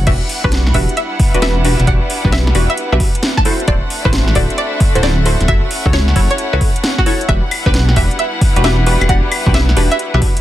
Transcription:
Already playing: string section F#4 F#5
0.06 detuned saw bass E1, violin section G3 B3 D4 F#5, synth stab D4 F#4 G4 B4, string section E4, synth pluck E5, kick, closed hi-hat, crash
0.29 open hi-hat
0.44 detuned saw bass B1, synth stab D4 F#4 G4 B4, synth pluck B4, kick
0.52 snare, closed hi-hat
0.63 string section B4, snare
0.74 detuned saw bass E1, synth stab D4 F#4 G4 B4, synth pluck E5, kick, open hi-hat
0.89 closed hi-hat
0.97 synth pluck E5, closed hi-hat
1.20 kick, open hi-hat
1.34 detuned saw bass E1, synth stab D4 F#4 G4 B4, closed hi-hat
1.42 synth stab D4 F#4 G4 B4, synth pluck E5, snare, closed hi-hat
1.65 synth stab D4 F#4 G4 B4, open hi-hat
1.80 detuned saw bass E1, snare, closed hi-hat
1.87 detuned saw bass E1, synth stab D4 F#4 G4 D5, synth pluck F#5, kick, closed hi-hat
2.10 open hi-hat
2.25 detuned saw bass B1, synth stab D4 F#4 G4 B4, kick, snare
2.32 synth pluck E5, snare, closed hi-hat
2.47 snare
2.55 detuned saw bass E1, synth stab D4 F#4 G4 B4, open hi-hat
2.70 synth pluck E5, closed hi-hat
2.78 closed hi-hat
2.92 detuned saw bass B1, synth stab D4 F#4 G4 B4, synth pluck E5
3.00 kick, open hi-hat
3.15 closed hi-hat
3.23 snare, closed hi-hat
3.37 synth pluck A5, kick, snare
3.45 violin section A3 C4 E4, string section D4, synth stab E4 F#4 A4 C5, open hi-hat
3.60 closed hi-hat
3.68 detuned saw bass D1, synth stab E4 F#4 A4 C5, synth pluck D5, kick, closed hi-hat
3.86 string section A4 E5
3.90 open hi-hat
4.05 detuned saw bass A1, synth stab E4 F#4 A4 C5, synth pluck B4, kick
4.13 snare, closed hi-hat
4.28 snare
4.35 detuned saw bass D1, synth stab E4 F#4 A4 C5, synth pluck D5, kick, open hi-hat
4.50 closed hi-hat
4.58 synth pluck D5, closed hi-hat
4.80 kick, open hi-hat
4.95 detuned saw bass D1, synth stab E4 F#4 A4 C5, closed hi-hat
5.03 synth stab E4 F#4 A4 C5, synth pluck D5, snare, closed hi-hat
5.26 synth stab E4 F#4 A4 C5, open hi-hat
5.41 detuned saw bass D1, snare, closed hi-hat
5.48 detuned saw bass F#1, violin section A3 C#4 E4, synth stab E4 F#4 A4 E5, synth pluck E5, kick, closed hi-hat
5.71 open hi-hat
5.86 detuned saw bass C#2, synth stab E4 F#4 A4 C#5, kick, snare
5.90 string section C#5, synth pluck C#5, snare, closed hi-hat
6.02 string section F#5
6.08 snare
6.16 detuned saw bass F#1, synth stab E4 F#4 A4 C#5, kick, open hi-hat
6.31 synth pluck C#5, closed hi-hat
6.38 closed hi-hat
6.53 detuned saw bass C#2, synth stab E4 F#4 A4 C#5, synth pluck B4
6.61 kick, open hi-hat
6.76 closed hi-hat
6.84 snare, closed hi-hat
6.98 synth pluck F#4, kick, snare
7.06 synth stab E4 F#4 A4 C#5, open hi-hat
7.21 closed hi-hat
7.29 detuned saw bass E1, violin section G3 B3 D4, synth stab D4 F#4 G4 B4, string section E4, synth pluck E5, kick, closed hi-hat
7.51 string section B4, open hi-hat, claves
7.66 detuned saw bass B1, synth stab D4 F#4 G4 B4, synth pluck B4, kick
7.74 snare, closed hi-hat
7.89 snare
7.96 detuned saw bass E1, synth stab D4 F#4 G4 B4, synth pluck E5, kick, open hi-hat
8.11 closed hi-hat
8.19 synth pluck E5, closed hi-hat
8.41 kick, open hi-hat
8.56 detuned saw bass E1, synth stab D4 F#4 G4 B4, closed hi-hat
8.64 synth stab D4 F#4 G4 B4, synth pluck E5, snare, closed hi-hat
8.87 synth stab D4 F#4 G4 B4, open hi-hat
9.01 detuned saw bass E1, snare, closed hi-hat, claves
9.09 detuned saw bass E1, synth stab D4 F#4 G4 D5, synth pluck F#5, kick, closed hi-hat
9.32 open hi-hat, claves
9.46 detuned saw bass B1, synth stab D4 F#4 G4 B4, kick, snare
9.54 synth pluck E5, snare, closed hi-hat
9.69 snare
9.77 detuned saw bass E1, synth stab D4 F#4 G4 B4, open hi-hat
9.92 synth pluck E5, closed hi-hat
9.99 closed hi-hat
10.14 detuned saw bass B1, synth stab D4 F#4 G4 B4, synth pluck E5
10.22 kick, open hi-hat
10.37 closed hi-hat

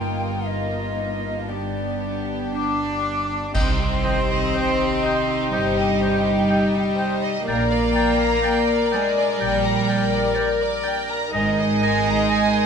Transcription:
Already playing: double bass section G1, harp G2 A#3 D#4, cello section G2, viola section A#3, violin section D#4 F4, flute section G5
0.45 harp F4, flute section D#5
0.96 harp D#4
1.49 harp G2, viola section B3, violin section D4 G4, flute section D5
2.01 harp B3
2.52 cello section D4, flute section D6
3.04 harp D4
3.54 double bass section C2, harp C3, cello section C4, violin section D#4 G4, viola section D#4, french horn section G4 D#5, clarinet D#5, oboe G5, flute section C6, concert bass drum, crash
3.80 violin section G4
4.04 harp D#3, violin section C5, clarinet D#5, oboe G5
4.31 violin section D#5
4.54 violin section C5, clarinet D#5, oboe G5
4.81 violin section G4
5.02 violin section D#4, harp D#4, clarinet D#5, oboe G5
5.29 violin section G4
5.52 double bass section G1, cello section G3, harp C4, violin section C5, clarinet D#5, oboe G5, flute section G5
5.78 violin section D#5
6.02 violin section C5, clarinet D#5, oboe G5
6.27 violin section G4
6.50 violin section D#4, clarinet D#5, oboe G5
6.75 violin section G4
6.98 harp D#4, violin section C5, clarinet D#5, oboe G5
7.22 violin section D#5
7.46 double bass section A#1, harp A#2, cello section A#3, violin section A#4 D5, viola section A#4, french horn section A#4 D5, clarinet D5, oboe G5, flute section A#5
7.70 violin section D5
7.95 harp A#3, clarinet D5, violin section G5, oboe G5
8.21 violin section A#5
8.43 harp A#4, clarinet D5, oboe G5, violin section G5
8.70 violin section D5
8.92 cello section G#3, harp D4, violin section A#4, clarinet D5, oboe G5, flute section G#5
9.18 violin section D5
9.40 double bass section A#1, harp A#2, cello section G3, clarinet D5, oboe G5, violin section G5, flute section G5
9.65 violin section A#5
9.89 harp A#3, clarinet D5, violin section G5, oboe G5
10.13 violin section D5
10.34 harp G4, violin section A#4, clarinet D5, oboe G5
10.61 violin section D5
10.83 harp D4, clarinet D5, oboe G5, violin section G5
11.11 violin section A#5
11.33 double bass section G#1, harp G#2, cello section G#3, viola section D#4, french horn section A#4 D#5, violin section A#4 D#5, clarinet D#5, flute section G#5, oboe A#5
11.60 violin section D#5
11.81 harp A#3, clarinet D#5, violin section G#5, oboe A#5
12.07 violin section A#5
12.29 harp G#4, clarinet D#5, violin section G#5, oboe A#5
12.55 violin section D#5

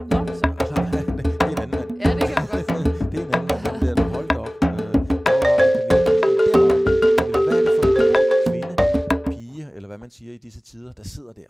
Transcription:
0.11 bombo rim, bombo low, cowbell, djembe slap, djembe tone, djembe bass, low conga
0.28 cowbell, djembe tone, high conga
0.44 bombo rim, djembe bass
0.60 cowbell, djembe slap
0.76 djembe slap, djembe tone, low conga
0.93 cowbell, djembe tone, high conga
1.08 bombo low, djembe bass
1.24 cowbell, djembe slap, djembe tone, djembe bass
1.40 bombo rim, cowbell, djembe slap, low conga
1.57 djembe slap, high conga
1.73 bombo rim, cowbell, djembe slap, djembe tone
1.90 high conga
2.04 bombo rim, bombo low, cowbell, djembe slap, djembe bass, low conga
2.21 cowbell, djembe slap, djembe tone
2.37 bombo rim, djembe slap
2.53 cowbell, djembe tone
2.68 djembe slap, djembe tone, low conga
2.85 cowbell, high conga, djembe bass
3.00 bombo low, djembe bass
3.16 cowbell, djembe slap, djembe tone
3.33 bombo rim, cowbell, djembe slap, low conga
3.49 djembe slap
3.65 bombo rim, cowbell, djembe slap, djembe tone
3.82 high conga, djembe bass
3.97 bombo low, cowbell, djembe slap, djembe tone, high conga, djembe bass, low conga
4.14 bombo rim, cowbell, djembe slap, djembe tone
4.29 bombo rim, djembe slap, djembe tone, high conga
4.46 cowbell, djembe slap
4.62 djembe slap, djembe tone, low conga
4.79 cowbell, high conga
4.94 bombo low, djembe tone, djembe bass
5.10 cowbell, djembe tone, high conga
5.26 balafon C5, bombo rim, cowbell, djembe slap, low conga
5.42 balafon D5, bombo rim, djembe slap
5.58 balafon C5, cowbell, djembe tone
5.75 bombo rim, high conga
5.90 balafon C5, bombo low, cowbell, djembe slap, high conga, djembe bass, low conga
6.06 balafon A4, cowbell, djembe slap, djembe tone, high conga
6.22 balafon G4, bombo rim, djembe slap
6.38 balafon A4, cowbell, djembe slap
6.54 balafon G4, djembe slap, high conga, low conga
6.70 cowbell, djembe slap
6.86 balafon A4, bombo low, high conga, djembe bass
7.02 balafon A4, cowbell, djembe tone, high conga
7.18 bombo rim, cowbell, djembe slap, high conga, low conga
7.34 balafon G4, djembe slap
7.50 balafon A4, cowbell, djembe slap, high conga
7.66 balafon A4, djembe slap
7.82 balafon G4, bombo low, cowbell, high conga, djembe bass, low conga
7.96 balafon C5, cowbell, djembe slap, djembe tone, high conga
8.00 balafon A4
8.14 balafon C5, bombo rim, djembe slap
8.30 balafon C5, cowbell, djembe slap
8.46 high conga, low conga
8.62 djembe slap
8.78 balafon D5, bombo low, djembe slap, high conga, djembe bass
8.94 cowbell, djembe tone, high conga
9.10 bombo rim, cowbell, high conga, djembe tone, low conga
9.26 djembe slap, djembe tone

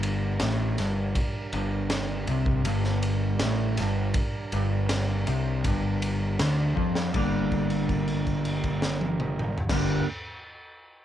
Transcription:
Already playing: picked electric bass G1, clean electric guitar G2, transistor combo organ G3 D4 A#4
0.03 ride
0.40 picked electric bass A1, clean electric guitar A2, snare, ride
0.78 picked electric bass G1, clean electric guitar G2, snare, ride
1.15 kick, ride
1.53 picked electric bass G1, clean electric guitar G2, ride
1.90 snare, ride
2.27 picked electric bass C2, clean electric guitar C3, ride
2.46 kick
2.64 picked electric bass G1, clean electric guitar G2, ride
2.84 snare
3.03 ride
3.39 picked electric bass A1, clean electric guitar A2, snare, ride
3.77 picked electric bass G1, clean electric guitar G2, snare, ride
4.14 kick, ride
4.52 picked electric bass G1, clean electric guitar G2, ride
4.89 snare, ride
5.27 picked electric bass C2, clean electric guitar C3, ride
5.64 picked electric bass G1, clean electric guitar G2, kick, ride
6.02 ride
6.39 picked electric bass D2, clean electric guitar D3, snare, ride
6.76 picked electric bass F2, clean electric guitar F3, kick
6.95 snare
7.13 picked electric bass G1, clean electric guitar G2 D3 G3 A#3 D4, kick, crash
7.17 transistor combo organ G3 A#3 D4 A#4
7.52 kick, crash
7.70 crash
7.89 kick, crash
8.08 crash
8.27 kick, crash
8.45 crash
8.64 kick, crash
8.82 snare
9.01 high tom
9.20 mid tom
9.39 mid tom
9.58 floor tom
9.69 picked electric bass G1, clean electric guitar G2 D3 G3 A#3, transistor combo organ G3 A#3 D4 A#4, kick, snare, crash
9.73 clean electric guitar D4

